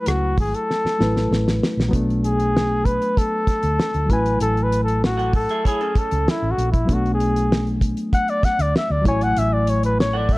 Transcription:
Already playing: F#3 A3 E4 G#5
0.06 C#2 F#4, cross-stick, closed hi-hat
0.37 G#1 G#4, kick, open hi-hat
0.54 A4, closed hi-hat
0.71 snare
0.85 muted fingered electric bass stroke, snare
0.98 A1 F#3 A3 E4, snare
1.03 B4
1.17 snare
1.31 A1, snare
1.48 snare
1.63 snare
1.77 A#1, snare
1.89 F#3 B3
1.93 B1 A3 D4, kick, closed hi-hat
2.10 closed hi-hat
2.24 G#4, closed hi-hat
2.40 closed hi-hat
2.57 snare
2.85 B4, kick, closed hi-hat
3.02 closed hi-hat
3.17 A4, kick, closed hi-hat
3.47 muted fingered electric bass stroke, kick, snare, closed hi-hat
3.63 D2, closed hi-hat
3.80 snare
3.94 D2, closed hi-hat
4.06 F#3 A3, kick
4.10 A1 E4 B4 G#5, closed hi-hat
4.26 closed hi-hat
4.40 A1 A4, closed hi-hat
4.57 closed hi-hat
4.63 B4
4.72 closed hi-hat
4.84 A4, closed hi-hat
5.04 F#4, snare
5.17 A4 F#5, closed hi-hat
5.33 A4, kick, open hi-hat
5.49 G#4 E5, closed hi-hat
5.65 E4 G#4 C#5, kick, closed hi-hat
5.81 C#4 A4, closed hi-hat
5.95 A4, muted fingered electric bass stroke, kick, closed hi-hat
6.11 C#2, closed hi-hat
6.28 E4, snare
6.42 A1
6.51 F#4
6.58 A#1, closed hi-hat
6.72 E4, kick, closed hi-hat
6.85 B1 F#3 B3, kick, closed hi-hat
6.90 A3 D4 F#4
7.06 closed hi-hat
7.14 G#4
7.20 closed hi-hat
7.36 closed hi-hat
7.52 snare
7.67 closed hi-hat
7.81 kick, closed hi-hat
7.97 closed hi-hat
8.13 F#5, kick, closed hi-hat
8.28 D5, closed hi-hat
8.43 F#5, muted fingered electric bass stroke, kick, snare, closed hi-hat
8.59 D2 D5, closed hi-hat
8.76 E5, snare
8.90 D2 D5
9.01 F#3 A3
9.05 A1 E4 C#5 G#5, kick, closed hi-hat
9.21 F#5, closed hi-hat
9.37 A1 E5, closed hi-hat
9.54 D5
9.67 C#5, closed hi-hat
9.83 B4, closed hi-hat
10.00 C#5, snare
10.13 A4 D5 F#5
10.29 E5, kick, open hi-hat

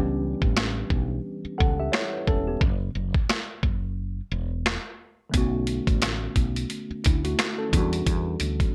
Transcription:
Already playing: C#2 E3 G3 B3 C#4 D4 G4 B4
0.42 A1, kick
0.57 snare
0.90 B1, kick
1.45 muted fretless electric bass stroke
1.58 C#2 A4 F#5, kick
1.80 G4 E5
1.92 E4 C#5, snare
2.13 B4
2.27 E1 C#4 A4, kick
2.47 B3 G4
2.61 F#1, kick
2.95 F#1
3.14 kick
3.30 snare
3.63 F#1, kick
4.32 E1
4.66 snare
5.30 D3 A3 B3
5.34 B1 C#4 F#4, kick, closed hi-hat
5.67 closed hi-hat
5.87 A1, kick, closed hi-hat
6.02 snare, closed hi-hat
6.36 B1, kick, closed hi-hat
6.56 closed hi-hat
6.70 closed hi-hat
6.91 muted fretless electric bass stroke
7.04 D2 E4, kick, closed hi-hat
7.25 A3 F#4, closed hi-hat
7.39 snare, closed hi-hat
7.58 C#4 A4
7.69 E2 E3 F#3, kick
7.73 B3 D4 F#4, closed hi-hat
7.78 G3
7.93 closed hi-hat
8.06 E2, kick, closed hi-hat
8.40 D2, closed hi-hat
8.60 kick, closed hi-hat

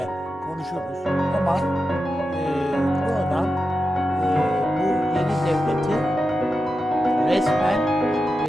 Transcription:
Already playing: F#2 C#3 F#3 F#4 A#4 C#5 F#5
0.08 A#5
0.26 C#6
0.42 A#5
0.60 F#5
0.76 C#5
0.91 F#4
1.05 F#1 F#2 C#5
1.19 A#5
1.33 C#5
1.47 A#5
1.62 C#4 A#4
1.75 A#5
1.89 F2 C#5
2.05 G#5
2.19 C#5
2.33 G#5
2.45 C#4 G#4
2.60 G#5
2.72 F#1 F#2 C#5
2.87 F#5
3.02 C#5
3.16 F#5
3.31 C#4 F#4
3.44 F#5
3.57 A#5
3.70 F#5
3.84 G#5
3.96 C#4 F#5
4.09 F#4
4.22 C#4 F#5
4.36 G#1 B4
4.48 F#5
4.62 D#4 B4
4.76 F#5
4.89 B3 F#4
5.02 F#5
5.15 G1 D#5
5.29 G5
5.42 D#4 D#5
5.54 G5
5.65 A#3 G4
5.78 G5
5.92 G#1 D#5
6.04 F#5
6.17 D#4 D#5
6.29 F#5
6.41 B3 F#4
6.52 F#5
6.66 B5
6.79 F#5
6.91 D#4 G#5
7.04 B3 F#5
7.17 D#4 F#4
7.31 B3 F#5
7.46 G#1 D#5
7.59 G#5
7.73 D#4 D#5
7.87 G#5
8.01 B3 G#4
8.14 G#5
8.27 B5
8.39 G#5

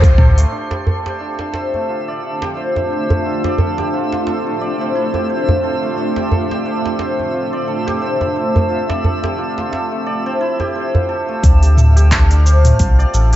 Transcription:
Already playing: D2 A3 C4 D4 G4 A4 C5 D5
0.02 F4, kick, open hi-hat, djembe bass, shaker
0.18 A4, kick, mid tom
0.38 A3, open hi-hat, shaker
0.52 A3 C4 D4 F4 C5 E5
0.71 G4, djembe slap, djembe tone
0.86 A4, djembe bass
1.06 G4, djembe slap
1.20 D4
1.39 D4, djembe slap
1.53 C5, djembe slap
1.74 A3, djembe tone
1.89 F4
2.08 D5
2.23 A4
2.42 G4, djembe slap
2.57 C5
2.76 D4, djembe tone
2.92 C5
3.10 A3, djembe tone, djembe bass
3.26 F4
3.44 D5, djembe slap, djembe tone
3.58 A4, djembe bass
3.78 G4, djembe slap, djembe tone
3.94 F4
4.12 F4, djembe slap
4.27 A4, djembe slap
4.47 A3
4.61 D5
4.81 C4
4.95 E4
5.14 G4, djembe tone
5.30 C5
5.49 F4, djembe bass
5.64 A4
5.83 A3
5.98 D4
6.16 G4, djembe slap, djembe tone
6.32 A4, djembe bass
6.51 G4, djembe slap
6.66 D4
6.85 D4, djembe slap
6.99 C5, djembe slap
7.19 A3, djembe tone
7.34 F4
7.53 D5
7.68 A4
7.87 G4, djembe slap
8.02 C5
8.21 D4, djembe tone
8.36 C5
8.55 A3, djembe tone, djembe bass
8.70 F4
8.89 D5, djembe slap, djembe tone
9.04 A4, djembe bass
9.24 G4, djembe slap, djembe tone
9.38 F4
9.58 F4, djembe slap
9.72 A4, djembe slap
9.92 A3
10.07 D5
10.26 C4
10.41 E4
10.60 G4, djembe tone
10.75 C5
10.94 F4, djembe bass
11.09 A4
11.29 A3
11.43 D2 D4 F5, kick, open hi-hat, shaker
11.62 G4, open hi-hat, shaker
11.77 A4, mid tom, shaker
11.96 G4, open hi-hat, shaker
12.11 D4, kick, clap, open hi-hat, shaker
12.31 D4, open hi-hat, shaker
12.45 C5, shaker
12.65 A3, mid tom, open hi-hat, shaker
12.79 C2 F4, kick, open hi-hat, shaker
12.99 D5, shaker
13.14 A1 A4, shaker
13.33 G4, open hi-hat

